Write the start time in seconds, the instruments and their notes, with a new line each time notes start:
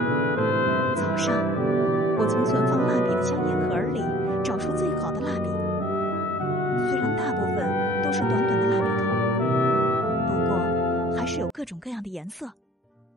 Already playing: flugelhorn G#4, trumpet B4
0.07 tuba B2, trombone D3
0.36 tuba A2, trombone C3, flugelhorn A4, trumpet C5
0.66 tuba G2, flugelhorn E4
0.96 tuba G2, trombone E3, flugelhorn E4, trumpet B4
1.27 trumpet D5
1.56 tuba B2, trombone D3, flugelhorn G4, trumpet D5
1.86 tuba B2, trombone E3
2.16 tuba A2, trombone F#3, flugelhorn A4, trumpet C5
2.48 tuba C3, trumpet E5
2.77 tuba B2, flugelhorn B4, trumpet D#5
3.07 tuba F#2, trumpet E5
3.37 tuba F#2, trombone D#3, flugelhorn F#4, trumpet F#5
3.67 tuba D#2, trombone B2
3.98 tuba E2, trombone B2, flugelhorn G4, trumpet G5
4.28 tuba F#2, trumpet D5
4.58 tuba D#2, flugelhorn F#4, trumpet D#5
4.89 flugelhorn D#4
5.19 tuba F#2, flugelhorn B4, trumpet D#5
5.50 flugelhorn A4
5.81 tuba G2, flugelhorn G4, trumpet E5
6.11 flugelhorn E4
6.41 tuba D3, flugelhorn F#4, trumpet F#5
6.72 tuba B2
7.01 tuba A2, flugelhorn A4
7.32 tuba F#2
7.61 tuba G2, flugelhorn B4, trumpet G5
7.92 tuba G2
8.21 tuba A#2, trombone G3, flugelhorn G4, trumpet A#4
8.52 tuba A2
8.81 tuba G2, flugelhorn A#4, trumpet D5
9.11 tuba A#2
9.40 tuba C3, trombone E3, flugelhorn G4, trumpet E5
9.72 tuba G2
10.02 tuba F2, trombone A3, flugelhorn A4, trumpet F5
10.34 trombone F3
11.28 trombone F3